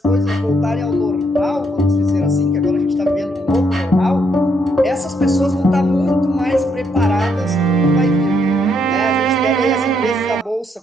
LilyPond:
<<
  \new Staff \with { instrumentName = "Harmonium" } { \time 4/4 \key g \minor \tempo 4 = 69 r1 | r1 | <bes g' d''>1 | }
  \new Staff \with { instrumentName = "Cello" } { \clef bass \time 4/4 \key g \minor r1 | r1 | r8 f4 g8 c'4. bes8 | }
  \new Staff \with { instrumentName = "Felt piano" } { \clef bass \time 4/4 \key g \minor g,8 d8 f'8 d''8 g,8 d8 f'8 d''8 | fis,8 fis8 d'8 c''8 fis,8 fis8 d'8 c''8 | g,4 d2. | }
>>